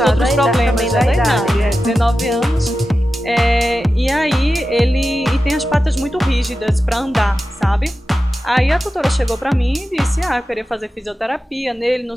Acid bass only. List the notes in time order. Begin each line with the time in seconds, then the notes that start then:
0.07 G#2
0.19 A#3
0.30 A#2
0.54 A#3
0.67 A#3
0.90 G#2
1.01 A#3
1.14 A#2
1.37 A#3
1.48 A#3
1.72 G#2
1.85 A#3
1.96 A#2
2.19 A#3
2.32 A#3
2.56 G#2
2.67 A#3
2.79 A#2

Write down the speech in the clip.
Já outros problemas já da da idade, idade, né? é 19 anos. É, e aí ele e tem as patas muito rígidas para andar, sabe? Aí a tutora chegou para mim e disse: "Ah, eu queria fazer fisioterapia nele, não